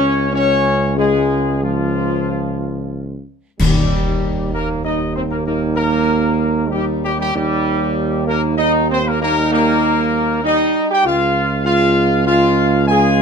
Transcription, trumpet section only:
Already playing: C#5
0.33 C#5
0.99 G#4
1.62 F4
3.59 G4
4.53 A#4
4.83 D#5
5.14 C5
5.30 A#4
5.45 A#4
5.75 A#4
6.71 G4
7.02 G4
7.19 G4
7.35 G4
8.27 A#4
8.58 D#5
8.91 C5
9.06 A#4
9.21 A#4
9.52 A#4
10.45 D#5
10.92 G5
11.05 F5
11.65 F5
12.27 F5
12.87 G#5

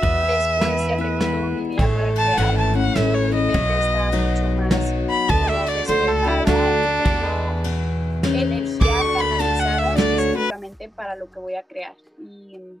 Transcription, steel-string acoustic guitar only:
0.03 E2
0.61 E3 G#3 B3 E4
0.98 B3 E4
1.21 E3 G#3 B3 E4
1.79 A2
2.38 E3 A3 C#4 E4
2.74 C#4 E4
2.95 E3 A3 C#4 E4
3.32 C#4 E4
3.54 B2
4.12 F#3 B3 D#4 F#4
4.71 F#3 B3 D#4 F#4
5.29 D3
5.88 D3 A3 D4 F#4
6.24 D4 F#4
6.47 D3 A3 D4 F#4
6.83 D4 F#4
7.05 E2
7.64 B2
8.24 C#3
8.81 D3
9.39 D3 A3 D4 F#4
9.97 D3 A3 D4 F#4
10.33 D4 F#4

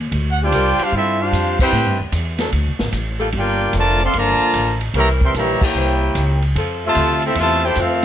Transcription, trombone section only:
0.42 G3 D4 G4
0.81 G3 D4 F4
0.95 E4
1.21 G3 D4 F4
1.61 C4 E4 G4
3.35 A#3 D4 G4
3.76 D3 F3 A3
4.03 C4
4.16 D3 F3 A#3
4.95 E3 G3 A#3
5.24 E3 G3 C4
5.37 E3 G3 A#3
5.63 A#3 E4 G4
6.85 C3 F3 A3
7.25 A3 C4 E4
7.39 C3 E3 A3
7.65 G4
7.79 A3 C4 F4

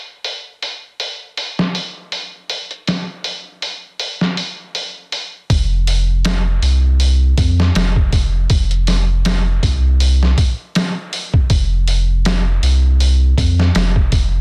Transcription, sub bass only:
5.50 F1
6.62 C2
7.38 F2
7.75 F1
8.50 F1
9.63 C2
11.50 F1
12.62 C2
13.37 F2
13.75 F1

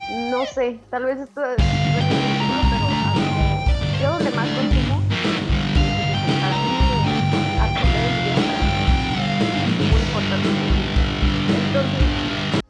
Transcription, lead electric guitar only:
Already playing: G5
1.61 F5
2.01 G5
2.40 A#5
2.65 A#5
3.18 G5
3.68 D5
3.95 D5
5.77 F5
6.15 G5
6.52 A#5
6.77 A#5
7.04 G5
7.83 F5
8.10 F5
8.35 G5
9.21 F5

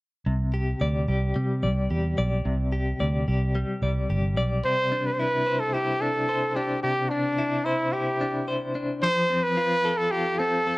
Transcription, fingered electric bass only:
0.26 C2
0.81 D2
1.08 C2
1.36 C3
1.63 C2
1.91 E2
2.18 B1
2.46 C2
3.00 D2
3.28 C2
3.82 C2
4.10 G1
4.37 B1

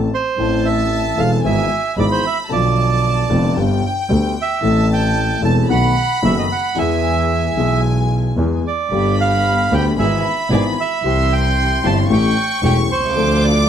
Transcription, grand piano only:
0.37 A1 A2 E3 A3 C4 A4
1.17 E1 E2 E3 A3 C4 A4
1.44 G#1 G#2 E3 G#3 B3 G#4
1.98 G#1 G#2 E3 G#3 B3 G#4
2.49 B1 B2 D3 F3 B3 F4
3.30 F1 F2 D3 F3 B3 F4
3.56 G1 G2 D3 G3 B3 G4
4.09 D2 D3 G3 B3 G4
4.61 A1 A2 E3 A3 C4
4.65 A4
5.42 E1 E2 E3 A3 C4 A4
5.69 B1 B2 D#3 A3 B3 F#4
6.22 F#1 F#2 D#3 A3 B3 F#4
6.75 E2 E3 G#3 B3 G#4
7.56 B1 B2 E3 G#3 B3 G#4
8.38 E2 E3 G#3 B3 G#4
8.91 G1 G2 D3 G3 B3 G4
9.72 D2 D3 G3 B3 G4
9.99 G#1 G#2 E3 G#3 B3 G#4
10.51 G#1 G#2 E3 G#3 B3 G#4
11.03 C2 C3 E3 G3 C4 G4
11.84 G1 G2 E3 G3 C4 G4
12.09 A1 A2 E3 A3 C#4 G4
12.63 E1 E2 E3 A3 C#4 G4
12.96 B1
13.04 C2
13.09 C#2
13.14 D2 D3 F3 A3 D4 A4

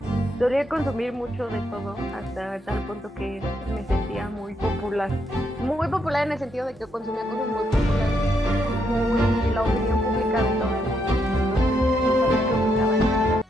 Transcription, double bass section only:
0.04 G1
0.29 G1
0.78 G1
1.26 G1
1.50 G1
1.74 G1
1.98 C2
2.22 C2
2.70 C2
3.18 C2
3.42 C2
3.66 C2
3.90 F1
4.14 F1
4.62 F1
5.10 F1
5.33 F1
5.58 F1
7.74 G2
8.22 G2
8.47 G2
8.70 G2
8.95 G2
9.18 G2
9.42 G2
9.66 C2
10.14 C2
10.38 C2
10.62 C2
10.85 C2
11.09 C2
11.33 C2
11.56 F1
12.05 F1
12.28 F1
12.53 F1
12.76 F1
13.00 F1
13.24 F1

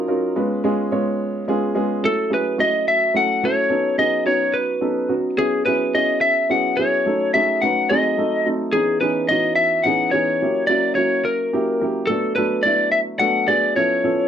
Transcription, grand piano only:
0.08 F#3 C#4 D#4 F4 A#4
0.35 G#3 B3 C#4 F4 B4
0.64 G#3 B3 C#4 F4 G#4
0.92 G#3 B3 C#4 F4 C#5
1.48 G#3 B3 C#4 F4 G#4
1.75 G#3 B3 C#4 F4 G#4
2.03 F#3 A3 C#4 E4 A4
2.30 F#3 A3 C#4 E4 G#4
2.58 F#3 A3 C#4 E4 F#4
3.13 F#3 A3 C#4 E4 A4
3.43 F#3 A3 C#4 E4 A4
3.69 F#3 B3 C#4 D#4 A4
3.98 F#3 B3 C#4 D#4 G#4
4.25 F#3 B3 C#4 D#4 F#4
4.81 F#3 B3 C#4 D#4 A4
5.09 F#3 B3 C#4 D#4 F#4
5.37 F#3 B3 C#4 E4 G#4
5.66 F#3 B3 C#4 E4 G#4
5.94 F#3 B3 C#4 E4 G#4
6.49 F#3 B3 C#4 E4 G#4
6.78 F#3 B3 C#4 E4 G#4
7.06 F#3 A3 C#4 D#4 A4
7.34 F#3 A3 C#4 D#4 G#4
7.62 F#3 A3 C#4 D#4 B4
7.90 F#3 A3 C4 D#4 G#4
8.18 F#3 A3 C4 D#4 A4
8.45 F#3 A3 C4 D#4 A4
8.73 E3 B3 C#4 D#4 G#4
9.01 E3 B3 C#4 D#4 G#4
9.30 E3 B3 C#4 D#4 F#4
9.85 E3 B3 C#4 D#4 G#4
10.13 E3 B3 C#4 D#4 G#4
10.41 F#3 A#3 C#4 E4 G4
10.69 F#3 A#3 C#4 E4 F#4
10.96 F#3 A#3 C#4 E4 F#4
11.53 F#3 A#3 C#4 E4 G4
11.81 F#3 A#3 C#4 E4 G4
12.09 F#3 A3 B3 D4 A4
12.37 F#3 A3 B3 D4 A4
12.64 F#3 A3 B3 D4 E4
13.19 F#3 A3 B3 D4 A4
13.48 F#3 A3 B3 D4 G#4
13.76 F3 B3 C#4 E4 A4
14.04 F3 B3 C#4 E4 A4

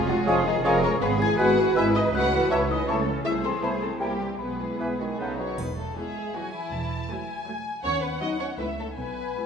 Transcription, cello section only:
Already playing: F4
0.28 G#4
0.65 A#4
1.02 G#4
1.38 B4
2.88 A4
3.26 G#4
4.01 G4
4.40 G#4
5.59 E2
6.73 E2
7.85 D#2
8.59 C#2
8.97 B2

